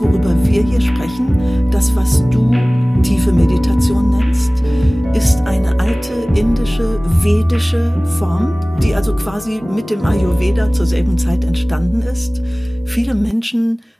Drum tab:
CC |----------------|----------------|----------------|x---------------|
HH |xxxxxxxxxxx-xxx-|xxxxxxxxxxx-xxx-|----------------|----------------|
CP |----x-------x---|----x-------x---|----x-----------|----------------|
FT |----------------|----------------|----------------|o---------------|
BD |o-o---o---o---o-|o-o----o-o----o-|--o-------o-----|o---------------|